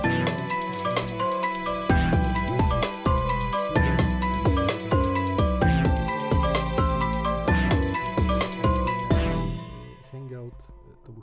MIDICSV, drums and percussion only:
0, 0, Header, 1, 2, 480
1, 0, Start_track
1, 0, Tempo, 465116
1, 36, Time_signature, 4, 2, 24, 8
1, 11514, End_track
2, 0, Start_track
2, 0, Title_t, "Drums"
2, 36, Note_on_c, 9, 42, 73
2, 139, Note_off_c, 9, 42, 0
2, 152, Note_on_c, 9, 42, 58
2, 256, Note_off_c, 9, 42, 0
2, 276, Note_on_c, 9, 38, 91
2, 281, Note_on_c, 9, 42, 89
2, 379, Note_off_c, 9, 38, 0
2, 384, Note_off_c, 9, 42, 0
2, 396, Note_on_c, 9, 42, 56
2, 499, Note_off_c, 9, 42, 0
2, 515, Note_on_c, 9, 42, 70
2, 618, Note_off_c, 9, 42, 0
2, 636, Note_on_c, 9, 42, 56
2, 740, Note_off_c, 9, 42, 0
2, 756, Note_on_c, 9, 42, 75
2, 758, Note_on_c, 9, 46, 84
2, 816, Note_off_c, 9, 42, 0
2, 816, Note_on_c, 9, 42, 66
2, 861, Note_off_c, 9, 46, 0
2, 876, Note_off_c, 9, 42, 0
2, 876, Note_on_c, 9, 42, 57
2, 936, Note_off_c, 9, 42, 0
2, 936, Note_on_c, 9, 42, 47
2, 996, Note_off_c, 9, 42, 0
2, 996, Note_on_c, 9, 38, 113
2, 996, Note_on_c, 9, 42, 73
2, 1099, Note_off_c, 9, 38, 0
2, 1099, Note_off_c, 9, 42, 0
2, 1113, Note_on_c, 9, 42, 77
2, 1217, Note_off_c, 9, 42, 0
2, 1232, Note_on_c, 9, 42, 59
2, 1335, Note_off_c, 9, 42, 0
2, 1359, Note_on_c, 9, 42, 63
2, 1462, Note_off_c, 9, 42, 0
2, 1479, Note_on_c, 9, 42, 83
2, 1582, Note_off_c, 9, 42, 0
2, 1599, Note_on_c, 9, 42, 62
2, 1702, Note_off_c, 9, 42, 0
2, 1719, Note_on_c, 9, 42, 89
2, 1822, Note_off_c, 9, 42, 0
2, 1956, Note_on_c, 9, 36, 126
2, 1956, Note_on_c, 9, 42, 74
2, 2059, Note_off_c, 9, 36, 0
2, 2059, Note_off_c, 9, 42, 0
2, 2072, Note_on_c, 9, 42, 59
2, 2176, Note_off_c, 9, 42, 0
2, 2196, Note_on_c, 9, 36, 100
2, 2201, Note_on_c, 9, 42, 90
2, 2299, Note_off_c, 9, 36, 0
2, 2304, Note_off_c, 9, 42, 0
2, 2316, Note_on_c, 9, 42, 55
2, 2419, Note_off_c, 9, 42, 0
2, 2435, Note_on_c, 9, 42, 71
2, 2538, Note_off_c, 9, 42, 0
2, 2557, Note_on_c, 9, 42, 58
2, 2660, Note_off_c, 9, 42, 0
2, 2677, Note_on_c, 9, 36, 101
2, 2679, Note_on_c, 9, 42, 78
2, 2780, Note_off_c, 9, 36, 0
2, 2782, Note_off_c, 9, 42, 0
2, 2917, Note_on_c, 9, 38, 113
2, 2917, Note_on_c, 9, 42, 72
2, 3020, Note_off_c, 9, 38, 0
2, 3020, Note_off_c, 9, 42, 0
2, 3034, Note_on_c, 9, 42, 78
2, 3138, Note_off_c, 9, 42, 0
2, 3152, Note_on_c, 9, 42, 62
2, 3157, Note_on_c, 9, 36, 91
2, 3256, Note_off_c, 9, 42, 0
2, 3260, Note_off_c, 9, 36, 0
2, 3279, Note_on_c, 9, 42, 64
2, 3382, Note_off_c, 9, 42, 0
2, 3399, Note_on_c, 9, 42, 79
2, 3503, Note_off_c, 9, 42, 0
2, 3520, Note_on_c, 9, 42, 60
2, 3623, Note_off_c, 9, 42, 0
2, 3639, Note_on_c, 9, 42, 92
2, 3742, Note_off_c, 9, 42, 0
2, 3876, Note_on_c, 9, 42, 71
2, 3877, Note_on_c, 9, 36, 124
2, 3979, Note_off_c, 9, 42, 0
2, 3980, Note_off_c, 9, 36, 0
2, 3993, Note_on_c, 9, 42, 59
2, 4096, Note_off_c, 9, 42, 0
2, 4116, Note_on_c, 9, 38, 90
2, 4117, Note_on_c, 9, 36, 96
2, 4121, Note_on_c, 9, 42, 90
2, 4219, Note_off_c, 9, 38, 0
2, 4220, Note_off_c, 9, 36, 0
2, 4224, Note_off_c, 9, 42, 0
2, 4236, Note_on_c, 9, 42, 55
2, 4339, Note_off_c, 9, 42, 0
2, 4355, Note_on_c, 9, 42, 71
2, 4459, Note_off_c, 9, 42, 0
2, 4477, Note_on_c, 9, 42, 58
2, 4581, Note_off_c, 9, 42, 0
2, 4597, Note_on_c, 9, 36, 97
2, 4599, Note_on_c, 9, 46, 83
2, 4700, Note_off_c, 9, 36, 0
2, 4702, Note_off_c, 9, 46, 0
2, 4837, Note_on_c, 9, 38, 116
2, 4837, Note_on_c, 9, 42, 73
2, 4940, Note_off_c, 9, 38, 0
2, 4940, Note_off_c, 9, 42, 0
2, 4955, Note_on_c, 9, 42, 78
2, 5058, Note_off_c, 9, 42, 0
2, 5073, Note_on_c, 9, 42, 60
2, 5077, Note_on_c, 9, 36, 90
2, 5176, Note_off_c, 9, 42, 0
2, 5180, Note_off_c, 9, 36, 0
2, 5199, Note_on_c, 9, 42, 65
2, 5303, Note_off_c, 9, 42, 0
2, 5319, Note_on_c, 9, 42, 85
2, 5423, Note_off_c, 9, 42, 0
2, 5439, Note_on_c, 9, 42, 62
2, 5542, Note_off_c, 9, 42, 0
2, 5557, Note_on_c, 9, 36, 104
2, 5559, Note_on_c, 9, 42, 90
2, 5660, Note_off_c, 9, 36, 0
2, 5662, Note_off_c, 9, 42, 0
2, 5796, Note_on_c, 9, 42, 72
2, 5797, Note_on_c, 9, 36, 123
2, 5900, Note_off_c, 9, 36, 0
2, 5900, Note_off_c, 9, 42, 0
2, 5913, Note_on_c, 9, 42, 61
2, 6016, Note_off_c, 9, 42, 0
2, 6037, Note_on_c, 9, 36, 101
2, 6041, Note_on_c, 9, 42, 89
2, 6140, Note_off_c, 9, 36, 0
2, 6145, Note_off_c, 9, 42, 0
2, 6156, Note_on_c, 9, 42, 56
2, 6260, Note_off_c, 9, 42, 0
2, 6275, Note_on_c, 9, 42, 72
2, 6378, Note_off_c, 9, 42, 0
2, 6397, Note_on_c, 9, 42, 55
2, 6501, Note_off_c, 9, 42, 0
2, 6517, Note_on_c, 9, 36, 99
2, 6519, Note_on_c, 9, 42, 74
2, 6620, Note_off_c, 9, 36, 0
2, 6622, Note_off_c, 9, 42, 0
2, 6757, Note_on_c, 9, 38, 117
2, 6757, Note_on_c, 9, 42, 72
2, 6860, Note_off_c, 9, 38, 0
2, 6860, Note_off_c, 9, 42, 0
2, 6874, Note_on_c, 9, 42, 81
2, 6977, Note_off_c, 9, 42, 0
2, 6992, Note_on_c, 9, 42, 60
2, 6997, Note_on_c, 9, 36, 92
2, 7095, Note_off_c, 9, 42, 0
2, 7100, Note_off_c, 9, 36, 0
2, 7119, Note_on_c, 9, 42, 64
2, 7222, Note_off_c, 9, 42, 0
2, 7239, Note_on_c, 9, 42, 84
2, 7342, Note_off_c, 9, 42, 0
2, 7359, Note_on_c, 9, 42, 62
2, 7462, Note_off_c, 9, 42, 0
2, 7479, Note_on_c, 9, 42, 92
2, 7582, Note_off_c, 9, 42, 0
2, 7716, Note_on_c, 9, 36, 121
2, 7716, Note_on_c, 9, 42, 72
2, 7819, Note_off_c, 9, 42, 0
2, 7820, Note_off_c, 9, 36, 0
2, 7832, Note_on_c, 9, 42, 57
2, 7936, Note_off_c, 9, 42, 0
2, 7956, Note_on_c, 9, 36, 99
2, 7956, Note_on_c, 9, 38, 91
2, 7961, Note_on_c, 9, 42, 88
2, 8059, Note_off_c, 9, 38, 0
2, 8060, Note_off_c, 9, 36, 0
2, 8064, Note_off_c, 9, 42, 0
2, 8076, Note_on_c, 9, 42, 55
2, 8179, Note_off_c, 9, 42, 0
2, 8195, Note_on_c, 9, 42, 72
2, 8298, Note_off_c, 9, 42, 0
2, 8318, Note_on_c, 9, 42, 58
2, 8421, Note_off_c, 9, 42, 0
2, 8437, Note_on_c, 9, 36, 101
2, 8437, Note_on_c, 9, 42, 80
2, 8439, Note_on_c, 9, 46, 80
2, 8497, Note_off_c, 9, 42, 0
2, 8497, Note_on_c, 9, 42, 69
2, 8540, Note_off_c, 9, 36, 0
2, 8542, Note_off_c, 9, 46, 0
2, 8557, Note_off_c, 9, 42, 0
2, 8557, Note_on_c, 9, 42, 58
2, 8617, Note_off_c, 9, 42, 0
2, 8617, Note_on_c, 9, 42, 45
2, 8677, Note_off_c, 9, 42, 0
2, 8677, Note_on_c, 9, 38, 122
2, 8677, Note_on_c, 9, 42, 70
2, 8780, Note_off_c, 9, 38, 0
2, 8780, Note_off_c, 9, 42, 0
2, 8794, Note_on_c, 9, 42, 77
2, 8897, Note_off_c, 9, 42, 0
2, 8912, Note_on_c, 9, 42, 61
2, 8917, Note_on_c, 9, 36, 95
2, 9015, Note_off_c, 9, 42, 0
2, 9020, Note_off_c, 9, 36, 0
2, 9039, Note_on_c, 9, 42, 62
2, 9142, Note_off_c, 9, 42, 0
2, 9159, Note_on_c, 9, 42, 83
2, 9262, Note_off_c, 9, 42, 0
2, 9279, Note_on_c, 9, 42, 60
2, 9382, Note_off_c, 9, 42, 0
2, 9396, Note_on_c, 9, 36, 116
2, 9396, Note_on_c, 9, 49, 98
2, 9499, Note_off_c, 9, 49, 0
2, 9500, Note_off_c, 9, 36, 0
2, 11514, End_track
0, 0, End_of_file